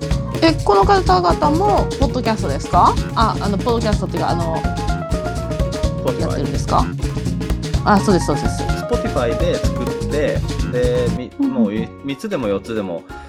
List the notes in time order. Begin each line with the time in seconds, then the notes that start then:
Already playing: C#5
0.00 snare, high conga, shekere
0.09 A#1 C3 C#3 G#3, kick, closed hi-hat, low conga, shekere
0.34 C3, snare, closed hi-hat, high conga, shekere
0.47 G#1 C#3, snare, shekere
0.59 closed hi-hat, shekere
0.74 snare
0.82 G#1 F3, kick, closed hi-hat, high conga, low conga, shekere
0.95 snare, closed hi-hat, shekere
1.06 F2 D#3, kick, snare, closed hi-hat, shekere
1.26 C#3 F3 G#3 C4 G4, muted fingered electric bass stroke
1.30 G#4, kick, snare, closed hi-hat, shekere
1.43 A#1 F3 C#5, snare, closed hi-hat, high conga, shekere
1.54 closed hi-hat, high conga, shekere
1.66 D#3 D#5, snare
1.77 A#1 C#3 A#4, kick, closed hi-hat, high conga, shekere
1.91 snare, closed hi-hat, high conga, shekere
2.01 A#1 D#3, kick, closed hi-hat, low conga, shekere
2.25 C#3, snare, closed hi-hat, high conga, shekere
2.38 G#1 F3, snare, closed hi-hat, shekere
2.49 closed hi-hat, shekere
2.64 snare
2.72 G#1 C#3 G#3 C4, snare, open hi-hat, high conga, low conga, shekere
2.86 snare, closed hi-hat, low conga, shekere
2.96 F2 D#3, kick, closed hi-hat, shekere
3.11 C#3, snare, closed hi-hat
3.20 C#3, muted fingered electric bass stroke, kick, snare, closed hi-hat, shekere
3.34 A#1, snare, shekere
3.44 F3, snare, closed hi-hat, high conga, shekere
3.59 snare
3.68 A#1, closed hi-hat, high conga, shekere
3.81 D#3, snare, high conga, shekere
3.92 A#1 C#3, kick, closed hi-hat, low conga, shekere
4.06 high conga
4.15 C3 C#3 G#3 C4 A#5, snare, closed hi-hat, high conga, shekere
4.29 G#1 C#3 G#5, shekere
4.40 A#5, closed hi-hat, shekere
4.53 D#3 G#5, snare
4.64 G#1 F3 F5, kick, snare, closed hi-hat, high conga, low conga, shekere
4.77 G#5, snare, closed hi-hat, shekere
4.88 F2 D#3 F5, kick, closed hi-hat, shekere
5.02 E5
5.11 F3 D#5, muted fingered electric bass stroke, kick, snare, closed hi-hat, shekere
5.24 A#1 F3 F5, snare, closed hi-hat, shekere
5.35 E5, snare, closed hi-hat, high conga, shekere
5.49 D#3 D#5, snare
5.59 A#1 C#3 C#5, kick, closed hi-hat, high conga, shekere
5.72 D#5, snare, closed hi-hat, high conga, shekere
5.83 A#1 D#3 C#5, kick, closed hi-hat, low conga, shekere
6.07 C#3 G#3 C4 A#4, snare, closed hi-hat, high conga, shekere
6.20 G#1 F3, closed hi-hat, shekere
6.30 closed hi-hat, shekere
6.44 D#3, snare
6.54 G#1 C#3, kick, snare, closed hi-hat, high conga, low conga, shekere
6.67 snare, closed hi-hat, low conga, shekere
6.78 F2 D#3, kick, snare, closed hi-hat, shekere
6.92 C#3, closed hi-hat
7.02 C#3, muted fingered electric bass stroke, kick, snare, closed hi-hat, shekere
7.15 A#1, snare, shekere
7.25 C#3 F3 G#3 C4, closed hi-hat, high conga, shekere
7.41 snare
7.50 A#1, kick, closed hi-hat, high conga, shekere
7.63 D#3, snare, shekere
7.73 A#1 C#3, kick, snare, closed hi-hat, low conga, shekere
7.86 high conga
7.97 C3 C#3 G#3 C4 A#5, snare, closed hi-hat, high conga, shekere
8.10 G#1 C#3 G#5, snare, shekere
8.21 A#5, closed hi-hat, shekere
8.34 D#3 G#5, snare
8.45 G#1 F3 F5, kick, closed hi-hat, high conga, low conga, shekere
8.58 G#5, snare, closed hi-hat, shekere
8.69 F2 D#3 F5, kick, closed hi-hat, shekere
8.83 D#5
8.93 F3 D#5, muted fingered electric bass stroke, kick, snare, closed hi-hat, shekere
9.05 A#1 F3 F5, snare, closed hi-hat, shekere
9.16 D#5, snare, closed hi-hat, high conga, shekere
9.29 D#5, muted clean electric guitar stroke, snare
9.40 A#1 C#3 C#5, kick, closed hi-hat, high conga, shekere
9.53 D#5, snare, closed hi-hat, shekere
9.62 A#1 C#3 D#3 G#3 C4 C#5, kick, closed hi-hat, low conga, shekere
9.66 snare
9.80 snare
9.87 A#4, muted clean electric guitar stroke, snare, closed hi-hat, high conga, shekere
10.01 G#1 G#3, closed hi-hat, shekere
10.12 closed hi-hat, shekere
10.25 D#3, snare
10.35 G#1 C#3, open hi-hat, high conga, low conga, shekere
10.49 snare, closed hi-hat, shekere
10.58 F2 C#3 D#3 G#3 C4, kick, closed hi-hat, shekere
10.72 C#3, snare, closed hi-hat
10.83 C#3, muted fingered electric bass stroke, kick, snare, closed hi-hat, shekere
10.95 A#1, snare, high conga, shekere
11.06 F3, snare, high conga, shekere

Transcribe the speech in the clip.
え、この方々もポッドキャストですか？あ、あのポッドキャストっていうかあのやってるんですか？あ、そうですそうです。Spotify で作って でみうんもう3つでも4つでも